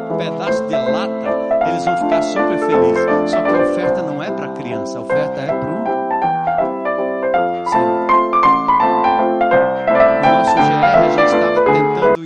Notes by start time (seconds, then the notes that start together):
Already playing: E2 A3 C4 A4 E5 F5
0.10 E2 G#3 B3 E4
0.47 A2 C5
0.73 E5
0.86 A3 C4 E4 C5
1.26 A3 C4 E4 D5
1.51 E5
1.61 F2 F5
1.87 F5
2.01 A3 D4 F4
2.12 E5
2.36 A3 D4 F4 D5
2.62 A4
2.72 F2 A3 C4 F4 A4
2.96 C5
3.08 F2 A3 D4 F4 D5
3.33 E5
3.45 G2 G3 B3 F4 D5
3.54 C5
3.59 D5
3.83 C2 C5
4.27 G3 C4 E4
4.70 G3 C4 E4
5.10 C2 C5
5.49 G3 C4 E4 E5
5.86 G3 C4 E4 G5
6.11 A5
6.22 E2 G5
6.47 F5
6.58 G3 C4 E4 E5
6.85 D5
6.98 G3 C4 E4
7.23 C5
7.34 F2 F5
7.66 B5
7.72 A3 C4 F4 A5
8.09 A3 C4 F4 C6
8.33 D6
8.43 A1 C6
8.68 B5
8.80 A3 C4 F4 A5
9.04 G5
9.18 A3 C4 F4
9.41 F5
9.51 C2 C5
9.87 A3 C4 E4 E5
9.95 D5
10.00 E5
10.23 A3 C4 E4 G5
10.47 A5
10.57 D2 G5
10.83 F5
10.94 A3 B3 F4 E5
11.18 D5
11.32 A3 B3 F4
11.56 B4
11.66 D2 G#4
12.02 G#3 B3 E4 B4